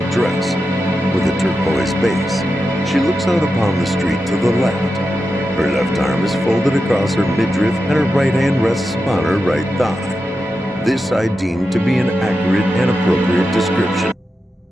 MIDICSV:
0, 0, Header, 1, 2, 480
1, 0, Start_track
1, 0, Tempo, 500000
1, 13557, End_track
2, 0, Start_track
2, 0, Title_t, "String section"
2, 0, Program_c, 0, 48
2, 0, Note_on_c, 0, 43, 52
2, 0, Note_on_c, 0, 49, 50
2, 0, Note_on_c, 0, 54, 52
2, 0, Note_on_c, 0, 59, 51
2, 0, Note_on_c, 0, 64, 52
2, 0, Note_on_c, 0, 69, 51
2, 10826, Note_off_c, 0, 49, 0
2, 10829, Note_off_c, 0, 64, 0
2, 10830, Note_off_c, 0, 54, 0
2, 10832, Note_off_c, 0, 43, 0
2, 10835, Note_off_c, 0, 59, 0
2, 10841, Note_on_c, 0, 43, 59
2, 10842, Note_off_c, 0, 69, 0
2, 11091, Note_on_c, 0, 54, 59
2, 11100, Note_on_c, 0, 61, 63
2, 11197, Note_on_c, 0, 69, 56
2, 11661, Note_on_c, 0, 59, 69
2, 12523, Note_on_c, 0, 64, 63
2, 13557, Note_off_c, 0, 43, 0
2, 13557, Note_off_c, 0, 54, 0
2, 13557, Note_off_c, 0, 59, 0
2, 13557, Note_off_c, 0, 61, 0
2, 13557, Note_off_c, 0, 64, 0
2, 13557, Note_off_c, 0, 69, 0
2, 13557, End_track
0, 0, End_of_file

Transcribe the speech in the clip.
dress with a turquoise base. She looks out upon the street to the left. Her left arm is folded across her midriff and her right hand rests upon her right thigh. This I deem to be an accurate and appropriate description.